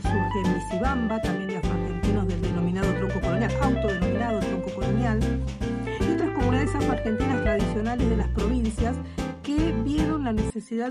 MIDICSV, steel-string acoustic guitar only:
0, 0, Header, 1, 2, 480
1, 0, Start_track
1, 0, Tempo, 397351
1, 48, Time_signature, 4, 2, 24, 8
1, 12688, End_track
2, 0, Start_track
2, 0, Title_t, "Steel-string acoustic guitar"
2, 0, Program_c, 0, 25
2, 52, Note_on_c, 0, 50, 58
2, 52, Note_on_c, 0, 53, 61
2, 58, Note_on_c, 0, 62, 66
2, 59, Note_on_c, 0, 59, 63
2, 67, Note_on_c, 0, 67, 66
2, 313, Note_off_c, 0, 50, 0
2, 314, Note_off_c, 0, 53, 0
2, 317, Note_off_c, 0, 59, 0
2, 317, Note_off_c, 0, 62, 0
2, 321, Note_off_c, 0, 67, 0
2, 528, Note_on_c, 0, 50, 67
2, 529, Note_on_c, 0, 53, 78
2, 534, Note_on_c, 0, 59, 71
2, 536, Note_on_c, 0, 62, 79
2, 540, Note_on_c, 0, 67, 77
2, 668, Note_off_c, 0, 50, 0
2, 668, Note_off_c, 0, 53, 0
2, 671, Note_off_c, 0, 59, 0
2, 672, Note_off_c, 0, 62, 0
2, 673, Note_off_c, 0, 67, 0
2, 1008, Note_on_c, 0, 50, 52
2, 1011, Note_on_c, 0, 53, 56
2, 1017, Note_on_c, 0, 59, 60
2, 1018, Note_on_c, 0, 62, 62
2, 1022, Note_on_c, 0, 67, 65
2, 1272, Note_off_c, 0, 50, 0
2, 1273, Note_off_c, 0, 53, 0
2, 1276, Note_off_c, 0, 59, 0
2, 1277, Note_off_c, 0, 62, 0
2, 1279, Note_off_c, 0, 67, 0
2, 1486, Note_on_c, 0, 50, 81
2, 1490, Note_on_c, 0, 53, 72
2, 1495, Note_on_c, 0, 59, 87
2, 1495, Note_on_c, 0, 62, 79
2, 1497, Note_on_c, 0, 67, 83
2, 1627, Note_off_c, 0, 50, 0
2, 1629, Note_off_c, 0, 53, 0
2, 1631, Note_off_c, 0, 62, 0
2, 1632, Note_off_c, 0, 59, 0
2, 1633, Note_off_c, 0, 67, 0
2, 1968, Note_on_c, 0, 50, 60
2, 1971, Note_on_c, 0, 53, 62
2, 1972, Note_on_c, 0, 59, 66
2, 1975, Note_on_c, 0, 62, 66
2, 1980, Note_on_c, 0, 67, 68
2, 2232, Note_off_c, 0, 50, 0
2, 2233, Note_off_c, 0, 53, 0
2, 2234, Note_off_c, 0, 59, 0
2, 2235, Note_off_c, 0, 62, 0
2, 2238, Note_off_c, 0, 67, 0
2, 2455, Note_on_c, 0, 50, 74
2, 2456, Note_on_c, 0, 53, 74
2, 2458, Note_on_c, 0, 62, 73
2, 2459, Note_on_c, 0, 59, 70
2, 2463, Note_on_c, 0, 67, 78
2, 2591, Note_off_c, 0, 50, 0
2, 2592, Note_off_c, 0, 53, 0
2, 2593, Note_off_c, 0, 62, 0
2, 2594, Note_off_c, 0, 59, 0
2, 2596, Note_off_c, 0, 67, 0
2, 2929, Note_on_c, 0, 50, 55
2, 2935, Note_on_c, 0, 53, 62
2, 2939, Note_on_c, 0, 59, 58
2, 2940, Note_on_c, 0, 62, 58
2, 2944, Note_on_c, 0, 67, 59
2, 3193, Note_off_c, 0, 50, 0
2, 3196, Note_off_c, 0, 53, 0
2, 3198, Note_off_c, 0, 59, 0
2, 3198, Note_off_c, 0, 62, 0
2, 3200, Note_off_c, 0, 67, 0
2, 3403, Note_on_c, 0, 50, 77
2, 3408, Note_on_c, 0, 53, 70
2, 3412, Note_on_c, 0, 59, 74
2, 3416, Note_on_c, 0, 62, 74
2, 3418, Note_on_c, 0, 67, 87
2, 3546, Note_off_c, 0, 50, 0
2, 3548, Note_off_c, 0, 53, 0
2, 3550, Note_off_c, 0, 59, 0
2, 3552, Note_off_c, 0, 62, 0
2, 3553, Note_off_c, 0, 67, 0
2, 3883, Note_on_c, 0, 48, 55
2, 3891, Note_on_c, 0, 55, 62
2, 3896, Note_on_c, 0, 58, 59
2, 3897, Note_on_c, 0, 64, 65
2, 3900, Note_on_c, 0, 67, 68
2, 4149, Note_off_c, 0, 48, 0
2, 4154, Note_off_c, 0, 55, 0
2, 4156, Note_off_c, 0, 58, 0
2, 4157, Note_off_c, 0, 64, 0
2, 4158, Note_off_c, 0, 67, 0
2, 4368, Note_on_c, 0, 48, 68
2, 4374, Note_on_c, 0, 55, 71
2, 4375, Note_on_c, 0, 58, 75
2, 4375, Note_on_c, 0, 64, 80
2, 4380, Note_on_c, 0, 67, 84
2, 4508, Note_off_c, 0, 48, 0
2, 4511, Note_off_c, 0, 55, 0
2, 4512, Note_off_c, 0, 58, 0
2, 4512, Note_off_c, 0, 64, 0
2, 4515, Note_off_c, 0, 67, 0
2, 4846, Note_on_c, 0, 48, 54
2, 4851, Note_on_c, 0, 55, 58
2, 4853, Note_on_c, 0, 58, 63
2, 4853, Note_on_c, 0, 64, 63
2, 4859, Note_on_c, 0, 67, 58
2, 5112, Note_off_c, 0, 48, 0
2, 5114, Note_off_c, 0, 55, 0
2, 5115, Note_off_c, 0, 58, 0
2, 5115, Note_off_c, 0, 64, 0
2, 5118, Note_off_c, 0, 67, 0
2, 5320, Note_on_c, 0, 48, 69
2, 5325, Note_on_c, 0, 55, 80
2, 5329, Note_on_c, 0, 58, 86
2, 5332, Note_on_c, 0, 64, 88
2, 5338, Note_on_c, 0, 67, 86
2, 5464, Note_off_c, 0, 48, 0
2, 5467, Note_off_c, 0, 55, 0
2, 5469, Note_off_c, 0, 58, 0
2, 5471, Note_off_c, 0, 64, 0
2, 5473, Note_off_c, 0, 67, 0
2, 5811, Note_on_c, 0, 48, 59
2, 5812, Note_on_c, 0, 55, 59
2, 5817, Note_on_c, 0, 58, 67
2, 5818, Note_on_c, 0, 64, 64
2, 5819, Note_on_c, 0, 67, 67
2, 6074, Note_off_c, 0, 48, 0
2, 6074, Note_off_c, 0, 55, 0
2, 6077, Note_off_c, 0, 58, 0
2, 6078, Note_off_c, 0, 64, 0
2, 6078, Note_off_c, 0, 67, 0
2, 6289, Note_on_c, 0, 48, 74
2, 6294, Note_on_c, 0, 55, 78
2, 6298, Note_on_c, 0, 58, 71
2, 6299, Note_on_c, 0, 64, 83
2, 6301, Note_on_c, 0, 67, 75
2, 6429, Note_off_c, 0, 48, 0
2, 6431, Note_off_c, 0, 55, 0
2, 6433, Note_off_c, 0, 58, 0
2, 6434, Note_off_c, 0, 64, 0
2, 6435, Note_off_c, 0, 67, 0
2, 6769, Note_on_c, 0, 48, 61
2, 6773, Note_on_c, 0, 55, 58
2, 6779, Note_on_c, 0, 58, 66
2, 6781, Note_on_c, 0, 67, 67
2, 6783, Note_on_c, 0, 64, 65
2, 7033, Note_off_c, 0, 48, 0
2, 7035, Note_off_c, 0, 55, 0
2, 7038, Note_off_c, 0, 58, 0
2, 7039, Note_off_c, 0, 67, 0
2, 7040, Note_off_c, 0, 64, 0
2, 7251, Note_on_c, 0, 48, 74
2, 7256, Note_on_c, 0, 58, 78
2, 7258, Note_on_c, 0, 55, 79
2, 7260, Note_on_c, 0, 64, 84
2, 7264, Note_on_c, 0, 67, 90
2, 7390, Note_off_c, 0, 48, 0
2, 7392, Note_off_c, 0, 58, 0
2, 7393, Note_off_c, 0, 55, 0
2, 7395, Note_off_c, 0, 64, 0
2, 7397, Note_off_c, 0, 67, 0
2, 7722, Note_on_c, 0, 50, 61
2, 7726, Note_on_c, 0, 53, 59
2, 7732, Note_on_c, 0, 59, 65
2, 7736, Note_on_c, 0, 62, 66
2, 7739, Note_on_c, 0, 67, 61
2, 7989, Note_off_c, 0, 50, 0
2, 7992, Note_off_c, 0, 53, 0
2, 7994, Note_off_c, 0, 59, 0
2, 7996, Note_off_c, 0, 62, 0
2, 7998, Note_off_c, 0, 67, 0
2, 8208, Note_on_c, 0, 50, 77
2, 8212, Note_on_c, 0, 53, 80
2, 8216, Note_on_c, 0, 59, 78
2, 8220, Note_on_c, 0, 62, 86
2, 8223, Note_on_c, 0, 67, 88
2, 8348, Note_off_c, 0, 50, 0
2, 8350, Note_off_c, 0, 53, 0
2, 8352, Note_off_c, 0, 59, 0
2, 8354, Note_off_c, 0, 62, 0
2, 8356, Note_off_c, 0, 67, 0
2, 8692, Note_on_c, 0, 50, 62
2, 8695, Note_on_c, 0, 53, 61
2, 8700, Note_on_c, 0, 59, 61
2, 8704, Note_on_c, 0, 62, 65
2, 8708, Note_on_c, 0, 67, 67
2, 8954, Note_off_c, 0, 50, 0
2, 8956, Note_off_c, 0, 53, 0
2, 8958, Note_off_c, 0, 59, 0
2, 8960, Note_off_c, 0, 62, 0
2, 8962, Note_off_c, 0, 67, 0
2, 9168, Note_on_c, 0, 50, 72
2, 9173, Note_on_c, 0, 59, 82
2, 9175, Note_on_c, 0, 53, 70
2, 9179, Note_on_c, 0, 62, 78
2, 9180, Note_on_c, 0, 67, 81
2, 9308, Note_off_c, 0, 50, 0
2, 9311, Note_off_c, 0, 59, 0
2, 9312, Note_off_c, 0, 53, 0
2, 9314, Note_off_c, 0, 62, 0
2, 9314, Note_off_c, 0, 67, 0
2, 9645, Note_on_c, 0, 47, 64
2, 9651, Note_on_c, 0, 57, 61
2, 9652, Note_on_c, 0, 53, 62
2, 9656, Note_on_c, 0, 62, 65
2, 9656, Note_on_c, 0, 69, 69
2, 9911, Note_off_c, 0, 47, 0
2, 9914, Note_off_c, 0, 53, 0
2, 9914, Note_off_c, 0, 57, 0
2, 9916, Note_off_c, 0, 62, 0
2, 9916, Note_off_c, 0, 69, 0
2, 10121, Note_on_c, 0, 47, 70
2, 10125, Note_on_c, 0, 53, 71
2, 10132, Note_on_c, 0, 57, 76
2, 10135, Note_on_c, 0, 62, 81
2, 10138, Note_on_c, 0, 69, 78
2, 10265, Note_off_c, 0, 47, 0
2, 10267, Note_off_c, 0, 53, 0
2, 10270, Note_off_c, 0, 57, 0
2, 10272, Note_off_c, 0, 62, 0
2, 10273, Note_off_c, 0, 69, 0
2, 10597, Note_on_c, 0, 52, 55
2, 10601, Note_on_c, 0, 60, 55
2, 10601, Note_on_c, 0, 62, 57
2, 10605, Note_on_c, 0, 68, 59
2, 10867, Note_off_c, 0, 52, 0
2, 10869, Note_off_c, 0, 60, 0
2, 10869, Note_off_c, 0, 62, 0
2, 10871, Note_off_c, 0, 68, 0
2, 11086, Note_on_c, 0, 52, 74
2, 11094, Note_on_c, 0, 60, 75
2, 11096, Note_on_c, 0, 62, 85
2, 11099, Note_on_c, 0, 68, 80
2, 11228, Note_off_c, 0, 52, 0
2, 11231, Note_off_c, 0, 60, 0
2, 11233, Note_off_c, 0, 62, 0
2, 11234, Note_off_c, 0, 68, 0
2, 11564, Note_on_c, 0, 52, 63
2, 11572, Note_on_c, 0, 60, 67
2, 11573, Note_on_c, 0, 55, 63
2, 11577, Note_on_c, 0, 64, 61
2, 11579, Note_on_c, 0, 69, 68
2, 11831, Note_off_c, 0, 52, 0
2, 11835, Note_off_c, 0, 55, 0
2, 11835, Note_off_c, 0, 60, 0
2, 11837, Note_off_c, 0, 64, 0
2, 11838, Note_off_c, 0, 69, 0
2, 12051, Note_on_c, 0, 52, 78
2, 12057, Note_on_c, 0, 55, 77
2, 12062, Note_on_c, 0, 60, 71
2, 12067, Note_on_c, 0, 64, 72
2, 12067, Note_on_c, 0, 69, 82
2, 12191, Note_off_c, 0, 52, 0
2, 12193, Note_off_c, 0, 55, 0
2, 12196, Note_off_c, 0, 60, 0
2, 12198, Note_off_c, 0, 69, 0
2, 12199, Note_off_c, 0, 64, 0
2, 12525, Note_on_c, 0, 52, 62
2, 12530, Note_on_c, 0, 55, 56
2, 12532, Note_on_c, 0, 60, 57
2, 12535, Note_on_c, 0, 64, 60
2, 12538, Note_on_c, 0, 69, 71
2, 12688, Note_off_c, 0, 52, 0
2, 12688, Note_off_c, 0, 55, 0
2, 12688, Note_off_c, 0, 60, 0
2, 12688, Note_off_c, 0, 64, 0
2, 12688, Note_off_c, 0, 69, 0
2, 12688, End_track
0, 0, End_of_file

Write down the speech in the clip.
surge Misibamba, también de afroargentinos del denominado tronco colonial, autodenominado tronco colonial, y otras comunidades afroargentinas tradicionales de las provincias que vieron la necesidad